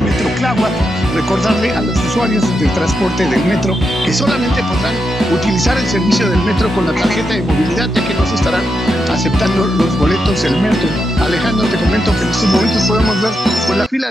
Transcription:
0.00 floor tom
0.09 B1 B2 F#3 B3, kick, crash
0.33 B1 B2 F#3
0.56 A1 A2 E3 A3 A4, snare, open hi-hat
0.79 F#2 F#3 C#4 F#4 B4, kick
1.02 B1 B2 F#3 B3 D5, kick, open hi-hat
1.49 E2 E3 B3 E4 E5, snare, open hi-hat
1.72 B1 B2 F#3
1.95 B1 B2 F#3 B3 D5, kick, open hi-hat
2.19 B1 B2 F#3 E5
2.42 B1 B2 F#3 B4, snare, open hi-hat
2.65 F#2 F#3 C#4 F#4, kick
2.88 B1 B2 F#3 B3, kick, open hi-hat
3.35 A1 A2 E3 A3, snare, open hi-hat
3.58 B1 B2 F#3
3.81 B1 B2 F#3 B3, kick, open hi-hat
4.04 B1 B2 F#3
4.27 A1 A2 E3 A3 E5, snare, open hi-hat
4.50 F#2 F#3 C#4 F#4 D5, kick
4.73 B1 B2 F#3 B3 B4, kick, open hi-hat
5.00 B4
5.20 E2 E3 B3 E4 F#4, snare, open hi-hat
5.42 B1 B2 F#3 A4
5.65 B1 B2 F#3 B3 B4, kick, open hi-hat
5.89 B1 B2 F#3
6.11 B1 B2 F#3, snare, open hi-hat
6.34 F#2 F#3 C#4 F#4, kick
6.56 B1 B2 F#3 B3, kick, open hi-hat
7.02 A1 A2 E3 A3, snare, open hi-hat
7.27 B1 B2 F#3
7.49 B1 B2 F#3 B3, kick, open hi-hat
7.72 B1 B2 F#3
7.95 A1 A2 E3 A3 E5, snare, open hi-hat
8.18 F#2 F#3 C#4 F#4 D5, kick
8.40 B1 B2 F#3 B3 B4, kick, open hi-hat
8.55 snare
8.67 B4
8.86 E2 E3 B3 E4 F#4, snare, open hi-hat
9.10 B1 B2 F#3 A4
9.33 B1 B2 F#3 B3 D5, kick, open hi-hat
9.56 B1 B2 F#3
9.79 B1 B2 F#3, snare, open hi-hat
10.02 F#2 F#3 C#4 F#4, kick
10.25 B1 B2 F#3 B3, kick, open hi-hat
10.37 snare
10.71 A1 A2 E3 A3 A5, snare, open hi-hat
10.93 B1 B2 F#3 E5
11.17 B1 B2 F#3 B3 F#5, kick, open hi-hat
11.38 B1 B2 F#3 D5
11.61 A1 A2 E3 A3, snare, open hi-hat
11.66 A5
11.85 F#2 F#3 C#4 F#4 E5, kick
12.07 B1 B2 F#3 B3, kick, open hi-hat
12.12 F#5
12.36 D5
12.53 E2 E3 B3 E4, snare, open hi-hat
12.59 A5
12.76 B1 B2 F#3
12.81 E5
12.99 B2 B3 F#4 B4 F#5, kick, open hi-hat
13.26 D5
13.45 E2 E3 B3 E4, snare, open hi-hat
13.49 A5
13.72 E5

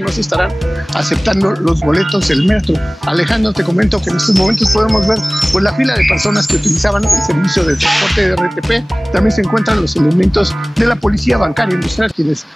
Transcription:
0.07 D3, muted clean electric guitar stroke, kick, snare, clap, closed hi-hat
0.22 muted clean electric guitar stroke, closed hi-hat
0.34 C2 A#3 E4 A#4, kick, closed hi-hat
0.49 A#3 E4 A#4, closed hi-hat
0.61 D2 F3 B3 E4, kick, closed hi-hat
0.76 closed hi-hat
0.89 D3 F3 B3 E4, closed hi-hat
1.02 F3 B3 E4, closed hi-hat
1.14 D2, kick, snare, clap, closed hi-hat
1.29 muted clean electric guitar stroke
1.41 D3 F3 B3 E4, closed hi-hat
1.55 muted clean electric guitar stroke, closed hi-hat
1.67 D2, muted clean electric guitar stroke, kick, closed hi-hat
1.82 F3 B3 E4
1.94 D3 F3 B3 E4, closed hi-hat
2.08 muted clean electric guitar stroke, closed hi-hat
2.21 D3, muted clean electric guitar stroke, kick, snare, clap, closed hi-hat
2.36 muted clean electric guitar stroke, closed hi-hat
2.48 D2, kick, closed hi-hat
2.62 muted clean electric guitar stroke, closed hi-hat
2.74 G3 B3 E4, kick, closed hi-hat
3.01 D3 G3 B3 G4, closed hi-hat
3.14 G3 B3 E4, closed hi-hat
3.28 D2, kick, snare, clap, closed hi-hat
3.43 muted clean electric guitar stroke, closed hi-hat
3.54 D3 G3 B3 E4, open hi-hat
3.70 muted clean electric guitar stroke, closed hi-hat
3.81 D2, muted clean electric guitar stroke, kick, closed hi-hat
3.97 muted clean electric guitar stroke, snare, closed hi-hat
4.08 D3 G3 B3 E4, closed hi-hat
4.23 muted clean electric guitar stroke, closed hi-hat
4.36 D3, muted clean electric guitar stroke, kick, snare, clap, closed hi-hat
4.51 muted clean electric guitar stroke
4.62 C2 G3 B3 G4, kick, closed hi-hat
4.78 G3 B3 G4, closed hi-hat
4.89 D2 F3 C4 E4, kick, closed hi-hat
5.03 closed hi-hat
5.16 D3 F3 C4 E4, closed hi-hat
5.30 F3 C4 E4, closed hi-hat
5.41 D2, kick, snare, clap, closed hi-hat
5.58 muted clean electric guitar stroke
5.68 D3 F3 C4 E4, closed hi-hat
5.84 muted clean electric guitar stroke, closed hi-hat
5.96 D2, muted clean electric guitar stroke, kick, closed hi-hat
6.11 F3 C4 E4
6.24 D3 F3 C4 E4, closed hi-hat
6.37 muted clean electric guitar stroke, closed hi-hat
6.49 D3, muted clean electric guitar stroke, kick, snare, clap, closed hi-hat
6.64 muted clean electric guitar stroke, closed hi-hat
6.76 C2, kick, closed hi-hat
6.92 muted clean electric guitar stroke, closed hi-hat
7.03 D2 A#3 E4 A4, kick, closed hi-hat
7.18 closed hi-hat
7.29 D3 A#3 E4 A#4, closed hi-hat
7.44 A#3 E4 A4, closed hi-hat
7.56 D2, kick, snare, clap, closed hi-hat
7.72 muted clean electric guitar stroke
7.82 D3 A#3 E4 A4, closed hi-hat
7.98 muted clean electric guitar stroke, closed hi-hat
8.10 D2, kick, closed hi-hat
8.24 muted clean electric guitar stroke
8.36 D3 A#3 E4 A4, closed hi-hat
8.50 muted clean electric guitar stroke, closed hi-hat
8.63 D3, muted clean electric guitar stroke, kick, snare, clap, closed hi-hat
8.78 muted clean electric guitar stroke, closed hi-hat
8.90 C2 A#3 E4 A#4, kick, closed hi-hat
9.04 A#3 E4 A#4, closed hi-hat
9.17 D2 F3 B3 E4, kick, closed hi-hat
9.30 closed hi-hat
9.44 D3 F3 B3 E4, closed hi-hat
9.57 F3 B3 E4, closed hi-hat
9.69 D2, kick, snare, clap, closed hi-hat
9.85 muted clean electric guitar stroke
9.96 D3 F3 B3 E4, closed hi-hat
10.11 muted clean electric guitar stroke, closed hi-hat
10.23 D2, muted clean electric guitar stroke, kick, closed hi-hat
10.37 F3 B3 E4
10.50 D3 F3 B3 E4, closed hi-hat
10.64 muted clean electric guitar stroke, closed hi-hat
10.76 D3, muted clean electric guitar stroke, kick, snare, clap, closed hi-hat
10.91 muted clean electric guitar stroke, closed hi-hat
11.03 D2, kick, closed hi-hat
11.18 muted clean electric guitar stroke, closed hi-hat
11.30 B3 E4 G4, kick, closed hi-hat
11.56 D3 B3 E4 A4, closed hi-hat
11.71 B3 E4 G4, closed hi-hat
11.82 D2, kick, snare, clap, closed hi-hat
11.97 muted clean electric guitar stroke, closed hi-hat

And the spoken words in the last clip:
no se estarán aceptando los boletos del metro. Alejandro, te comento que en estos momentos podemos ver pues, la fila de personas que utilizaban el servicio de transporte de RTP. También se encuentran los elementos de la Policía Bancaria Industrial, quienes